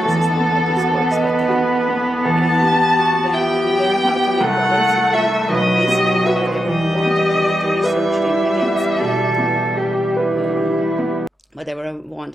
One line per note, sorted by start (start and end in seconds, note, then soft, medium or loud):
0.00 2.26 A4 loud
0.04 2.22 E2 medium
0.04 4.42 B3 medium
0.04 1.12 A4 medium
0.40 0.97 B3 medium
0.76 1.34 F#4 medium
1.10 2.26 B4 medium
1.10 1.71 D#5 medium
1.49 2.11 F#4 medium
1.88 2.26 B3 medium
2.25 4.37 E2 medium
2.25 2.62 A4 medium
2.25 3.35 A5 loud
2.62 3.19 B3 medium
2.62 3.01 G4 medium
2.99 3.34 F#4 medium
2.99 3.55 G4 medium
3.33 4.43 G4 medium
3.33 3.90 E5 medium
3.33 4.43 G5 loud
3.69 4.27 G4 medium
4.04 4.41 B3 medium
4.40 5.48 C2 medium
4.40 5.51 A3 medium
4.40 5.50 A4 loud
4.40 5.15 F#5 loud
4.76 5.36 A3 medium
5.13 5.47 A4 medium
5.13 5.50 E5 loud
5.13 5.48 E5 medium
5.50 6.62 B1 medium
5.50 6.64 F#3 medium
5.50 5.89 B4 medium
5.50 6.27 D#5 loud
5.87 6.50 B3 medium
5.87 6.29 G4 medium
6.26 6.62 F#4 medium
6.26 6.68 F#4 medium
6.26 6.62 B4 medium
6.26 6.37 E5 medium
6.36 6.48 D#5 medium
6.47 6.58 C5 medium
6.57 6.65 D#5 medium
6.65 8.96 E2 medium
6.65 11.12 G3 medium
6.65 7.77 G4 medium
6.65 7.87 D#5 loud
7.06 7.69 B3 soft
7.45 8.08 G4 medium
7.84 8.97 E4 medium
7.84 8.46 B4 medium
7.84 10.17 E5 medium
8.23 8.85 G4 soft
8.62 9.24 B3 medium
9.00 9.62 B2 soft
9.00 9.79 A4 medium
9.39 10.01 B3 soft
9.77 10.18 G4 medium
9.77 10.42 G4 medium
10.17 11.27 E4 medium
10.17 10.82 B4 soft
10.57 11.22 G4 medium
10.99 11.27 B3 medium